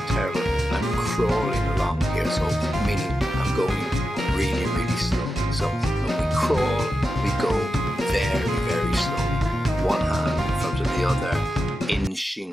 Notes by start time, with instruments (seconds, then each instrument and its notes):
Already playing: baritone saxophone G#3, tenor saxophone G#4
0.08 fingered electric bass A#1, clean electric guitar C#3 C#4 F4, muted clean electric guitar stroke, kick, closed hi-hat, claves, shekere
0.33 clean electric guitar F3, baritone saxophone A#3, tenor saxophone A#4, muted clean electric guitar stroke, muted fingered electric bass stroke, snare, closed hi-hat, claves, shekere
0.46 fingered electric bass C#2, muted clean electric guitar stroke, kick, snare
0.58 muted clean electric guitar stroke, closed hi-hat, shekere
0.70 clean electric guitar F3, snare, claves
0.81 fingered electric bass A#2, clean electric guitar G#3 C#4 F4, baritone saxophone G#3, tenor saxophone G#4, open hi-hat, shekere
0.93 clean electric guitar C#4, kick, closed hi-hat
1.06 clean electric guitar F3, closed hi-hat, claves, shekere
1.18 fingered electric bass A#1, clean electric guitar F3, muted clean electric guitar stroke
1.29 baritone saxophone F3, clean electric guitar G#3 C#4 F4, tenor saxophone F4, kick, snare, closed hi-hat, shekere
1.40 clean electric guitar C#3, muted clean electric guitar stroke
1.52 fingered electric bass G#1, clean electric guitar G#3 C#4 F4, closed hi-hat, claves, shekere
1.66 clean electric guitar C#3
1.76 clean electric guitar D#3, baritone saxophone F3, tenor saxophone F4, muted clean electric guitar stroke, kick, closed hi-hat, shekere
1.89 fingered electric bass D#2, muted clean electric guitar stroke
2.00 fingered electric bass G#1, clean electric guitar D#3 A#3 C4 G4, baritone saxophone D#3, tenor saxophone D#4, kick, snare, closed hi-hat, claves, shekere
2.13 closed hi-hat
2.24 baritone saxophone D#3, clean electric guitar F3, tenor saxophone D#4, muted clean electric guitar stroke, snare, closed hi-hat, claves, shekere
2.36 fingered electric bass D#2, muted clean electric guitar stroke, kick
2.48 clean electric guitar D#3, muted clean electric guitar stroke, closed hi-hat, shekere
2.61 clean electric guitar F3, muted clean electric guitar stroke, snare, claves
2.72 fingered electric bass G1, clean electric guitar D#3 G3 A#3 C4 G4, baritone saxophone F3, tenor saxophone F4, open hi-hat, shekere
2.85 clean electric guitar A#3 C4 G4, kick, closed hi-hat
2.97 clean electric guitar D#3, closed hi-hat, claves, shekere
3.08 fingered electric bass C2, clean electric guitar D#3, muted clean electric guitar stroke
3.20 clean electric guitar D#3 A#3 C4 G4, baritone saxophone G3, tenor saxophone G4, kick, snare, closed hi-hat, shekere
3.33 fingered electric bass C2, clean electric guitar C3, muted clean electric guitar stroke, closed hi-hat
3.44 clean electric guitar D#3 A#3 C4 G4, closed hi-hat, claves, shekere
3.57 clean electric guitar C3, closed hi-hat
3.68 fingered electric bass G#2, clean electric guitar D#3, baritone saxophone G#3, tenor saxophone G#4, muted clean electric guitar stroke, kick, closed hi-hat, shekere
3.80 muted clean electric guitar stroke, snare, closed hi-hat
3.91 fingered electric bass A#1, clean electric guitar C#3 F3 G#3 C#4 F4, kick, closed hi-hat, claves
3.95 shekere
4.14 clean electric guitar F3, baritone saxophone A#3, tenor saxophone A#4, muted fingered electric bass stroke, snare, closed hi-hat, claves
4.18 tenor saxophone A#4, shekere
4.28 fingered electric bass C#2, muted clean electric guitar stroke, kick, snare
4.40 clean electric guitar D#3, muted clean electric guitar stroke, closed hi-hat, shekere
4.52 clean electric guitar F3, muted clean electric guitar stroke, snare, claves
4.63 fingered electric bass A#2, clean electric guitar F3 G#3 C#4 F4, baritone saxophone G#3, tenor saxophone G#4, open hi-hat, shekere
4.75 clean electric guitar G#3 F4, muted clean electric guitar stroke, kick, closed hi-hat
4.88 clean electric guitar F3, snare, closed hi-hat, claves, shekere
5.00 fingered electric bass A#1, clean electric guitar F3, muted clean electric guitar stroke
5.11 clean electric guitar F3 G#3 C#4 F4, kick, snare, closed hi-hat, shekere
5.24 clean electric guitar C#3, muted clean electric guitar stroke, snare
5.35 fingered electric bass G#1, clean electric guitar F3 G#3 C#4 F4, snare, closed hi-hat, claves, shekere
5.49 clean electric guitar C#3
5.59 clean electric guitar D#3, baritone saxophone F3, tenor saxophone F4, muted clean electric guitar stroke, kick, closed hi-hat, shekere
5.71 fingered electric bass A#2, muted clean electric guitar stroke
5.83 fingered electric bass G#1, clean electric guitar D#3 C4 G4, tenor saxophone G4, muted clean electric guitar stroke, kick, closed hi-hat, claves, shekere
5.87 baritone saxophone G3
5.96 closed hi-hat
6.07 baritone saxophone D#3, clean electric guitar F3, tenor saxophone D#4, snare, closed hi-hat, claves, shekere
6.19 fingered electric bass D#2, muted clean electric guitar stroke, kick
6.31 clean electric guitar D#3, muted clean electric guitar stroke, closed hi-hat, shekere
6.43 clean electric guitar F3, muted clean electric guitar stroke, snare, claves
6.54 fingered electric bass G1, clean electric guitar D#3 G3 A#3 C4 G4, baritone saxophone G#3, tenor saxophone G#4, open hi-hat, shekere
6.59 tenor saxophone G#4
6.67 clean electric guitar A#3 G4, muted clean electric guitar stroke, closed hi-hat
6.79 clean electric guitar D#3, closed hi-hat, claves, shekere
6.91 fingered electric bass C2, clean electric guitar D#3, muted clean electric guitar stroke
7.02 clean electric guitar D#3 A#3 C4 G4, baritone saxophone F3, tenor saxophone F4, kick, snare, closed hi-hat, shekere
7.15 fingered electric bass C2, clean electric guitar C3, muted clean electric guitar stroke, snare, closed hi-hat
7.26 clean electric guitar D#3 A#3 C4 G4, closed hi-hat, claves, shekere
7.38 clean electric guitar C3, snare, closed hi-hat
7.50 fingered electric bass G#2, clean electric guitar G3, baritone saxophone G#3, tenor saxophone G#4, kick, open hi-hat, shekere
7.55 tenor saxophone G#4
7.62 muted clean electric guitar stroke, closed hi-hat
7.74 fingered electric bass A#1, clean electric guitar C#3 F3 G#3 C#4 F4, kick, closed hi-hat, high conga, low conga, claves, shekere
7.87 high conga
7.98 clean electric guitar F3, baritone saxophone A#3, tenor saxophone A#4, muted clean electric guitar stroke, muted fingered electric bass stroke, snare, closed hi-hat, claves, shekere
8.02 tenor saxophone A#4
8.10 fingered electric bass C#2, muted clean electric guitar stroke, kick
8.21 clean electric guitar D#3, muted clean electric guitar stroke, closed hi-hat, high conga, shekere
8.34 clean electric guitar F3, muted clean electric guitar stroke, snare, high conga, claves
8.45 fingered electric bass A#2, clean electric guitar F3 G#3 C#4 F4, baritone saxophone G#3, tenor saxophone G#4, open hi-hat, high conga, shekere
8.50 tenor saxophone G#4
8.57 clean electric guitar G#3 C#4 F4, kick, closed hi-hat
8.69 clean electric guitar F3, closed hi-hat, claves, shekere
8.82 fingered electric bass A#1, clean electric guitar F3, muted clean electric guitar stroke
8.93 clean electric guitar F3 G#3 C#4 F4, kick, snare, closed hi-hat, high conga, shekere
8.97 baritone saxophone F3, tenor saxophone F4
9.06 clean electric guitar C#3, muted clean electric guitar stroke
9.17 fingered electric bass G#1, clean electric guitar F3 G#3 C#4 F4, closed hi-hat, high conga, claves, shekere
9.30 clean electric guitar C#3, high conga
9.41 clean electric guitar D#3, tenor saxophone F4, muted clean electric guitar stroke, kick, closed hi-hat, low conga, shekere
9.46 baritone saxophone F3
9.53 fingered electric bass A#2, muted clean electric guitar stroke
9.65 fingered electric bass G#1, clean electric guitar D#3 A#3 C4 G4, baritone saxophone D#3, tenor saxophone D#4, kick, closed hi-hat, high conga, low conga, claves, shekere
9.77 closed hi-hat, high conga
9.89 baritone saxophone D#3, clean electric guitar F3, tenor saxophone D#4, muted clean electric guitar stroke, snare, closed hi-hat, claves, shekere
10.01 fingered electric bass D#2, kick, low conga
10.13 clean electric guitar D#3, muted clean electric guitar stroke, closed hi-hat, high conga, shekere
10.26 clean electric guitar F3, snare, high conga, claves
10.37 fingered electric bass G1, clean electric guitar D#3 G3 A#3 C4 G4, baritone saxophone F3, tenor saxophone F4, open hi-hat, high conga, shekere
10.49 clean electric guitar A#3 C4 G4, kick, closed hi-hat
10.61 clean electric guitar D#3, closed hi-hat, high conga, claves, shekere
10.73 fingered electric bass C2, clean electric guitar D#3, muted clean electric guitar stroke
10.85 clean electric guitar D#3 A#3 C4 G4, baritone saxophone F3, tenor saxophone F4, kick, snare, closed hi-hat, high conga, shekere
10.97 fingered electric bass C2, clean electric guitar C3, muted clean electric guitar stroke, closed hi-hat
11.09 clean electric guitar D#3 A#3 C4 G4, closed hi-hat, high conga, claves, shekere
11.21 clean electric guitar C3, closed hi-hat, high conga
11.32 fingered electric bass G#1, clean electric guitar D#3, baritone saxophone G#3, tenor saxophone G#4, muted clean electric guitar stroke, kick, closed hi-hat, low conga, shekere
11.45 muted clean electric guitar stroke, closed hi-hat
11.56 fingered electric bass A#1, clean electric guitar C#3 F3 G#3 C#4 F4, kick, closed hi-hat, high conga, low conga, claves, shekere
11.68 high conga
11.80 clean electric guitar F3, muted fingered electric bass stroke, muted clean electric guitar stroke, snare, closed hi-hat, claves, shekere
11.92 fingered electric bass C#2, muted clean electric guitar stroke, kick, snare, low conga
12.03 clean electric guitar D#3